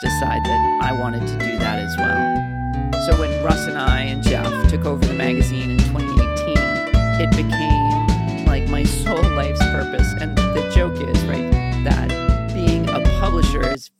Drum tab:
CC |----------------|----------------|x---------------|----------------|
HH |----------------|----------------|----p-------p---|----p-------p---|
SD |----------------|----------------|o-o-o-ooo-o-o-o-|o-o-o-o-o-o-o-oo|
BD |----------------|----------------|o---o---o---o---|o---o---o---o---|

CC |----------------|----------------|----------------|----------------|
HH |----p-------p---|----p-------p---|----p-------p---|----p-------p---|
SD |o-o-o-o-o-o-o-oo|o-o-o-ooo-o-o-o-|o-o-o-o-o-o-o-o-|o-o-o-o-o-o-o-o-|
BD |o---o---o---o---|o---o---o---o---|o---o---o---o---|o---o---o---o---|

CC |----------------|
HH |----p-------p---|
SD |o-o-o-o-o-o-o-o-|
BD |o---o---o---o---|